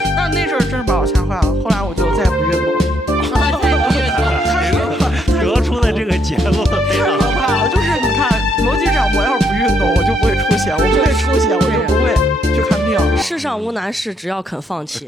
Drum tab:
HH |x-x-x-x-x-x-x-x-|x-x-x-x-x-x-x-x-|x-x-x-x-x-x-----|x-x-x-x-x-x-x-x-|
SD |----o-------o---|----o-------o---|----o-------o-oo|----o-------o---|
T2 |----------------|----------------|--o-------------|----------------|
BD |--------o-o-----|o-------o-------|------o-o-o-----|o-------o-------|

HH |x-x-x-x-x-x-x-x-|x-x-x-x-x-x-x-x-|
SD |----o-------o---|----o-------o---|
T2 |----------------|----------------|
BD |--------o-o-----|o-------o-------|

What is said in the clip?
”但是那阵儿真是把我吓坏了。后来我就再也不运动了，再也不运动。太可怕，太可怕得出的这个结论太可怕了！就是你看，逻辑是这样，我要是不运动，我就不会出血；我不会出血，我就不会去看病。世上无难事，只要肯放弃。